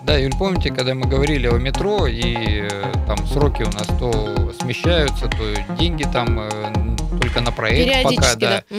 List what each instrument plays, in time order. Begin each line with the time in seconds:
0.08 analog synth bass F1, synth pluck F3, kick, low woodblock
0.32 analog synth bass F1, closed hi-hat, low woodblock
0.45 synth pluck F3
0.56 analog synth bass F1, kick, low woodblock
0.69 synth pluck C3
0.79 closed hi-hat, low woodblock
1.03 kick, low woodblock
1.17 analog synth bass A#1, synth pluck F3
1.27 analog synth bass F1, closed hi-hat, low woodblock
1.51 synth pluck F3, kick, low woodblock
1.75 synth pluck C3, closed hi-hat, cowbell, low woodblock
1.98 analog synth bass F1, kick, low woodblock
2.22 analog synth bass F1, synth pluck F3, closed hi-hat, low woodblock
2.36 cowbell
2.46 analog synth bass F1, kick, low woodblock
2.60 synth pluck F3
2.70 closed hi-hat, low woodblock
2.83 synth pluck C3, cowbell
2.94 kick, low woodblock
3.07 analog synth bass A#1
3.17 analog synth bass F1, synth pluck D#3, closed hi-hat, low woodblock
3.31 synth pluck C3
3.41 synth pluck F3, kick, low woodblock
3.55 cowbell
3.65 synth pluck F3, closed hi-hat, low woodblock
3.72 closed hi-hat
3.79 synth pluck F3, closed hi-hat
3.84 closed hi-hat
3.89 analog synth bass F1, synth pluck F3, kick, low woodblock
4.13 analog synth bass F1, synth pluck C3, closed hi-hat, low woodblock
4.26 marimba F4
4.36 analog synth bass F1, kick, low woodblock
4.60 synth pluck F3, closed hi-hat, low woodblock
4.84 synth pluck D#3, marimba D#4, kick, low woodblock
4.98 analog synth bass A#1, synth pluck F3
5.08 analog synth bass F1, closed hi-hat, low woodblock
5.22 synth pluck C3
5.32 finger snap, kick, low woodblock
5.56 closed hi-hat, cowbell, low woodblock
5.69 synth pluck F3
5.79 analog synth bass F1, kick, low woodblock
5.93 synth pluck D#3
6.03 analog synth bass F1, synth pluck F3, closed hi-hat, low woodblock
6.17 marimba F4, cowbell
6.27 analog synth bass F1, synth pluck C3, marimba F4, kick, low woodblock
6.51 closed hi-hat, low woodblock
6.64 cowbell
6.75 synth pluck F3, kick, low woodblock
6.88 analog synth bass A#1
6.98 analog synth bass F1, synth pluck D#3, closed hi-hat, low woodblock
7.12 synth pluck F3
7.22 finger snap, kick, low woodblock
7.36 synth pluck C3, cowbell
7.46 closed hi-hat, low woodblock
7.70 analog synth bass F1, kick, low woodblock
7.83 synth pluck F3
7.94 analog synth bass F1, closed hi-hat, low woodblock
8.07 synth pluck D#3
8.17 analog synth bass F1, synth pluck F3, kick, low woodblock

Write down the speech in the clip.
Да, Юль, помните, когда мы говорили о метро, и э, там сроки у нас то смещаются, то деньги там э, только на проект пока, да, да.